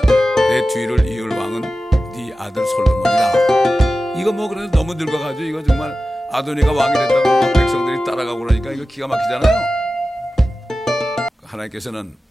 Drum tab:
BD |o--o--o--o--|o--o--o--o--|o--o--o--o--|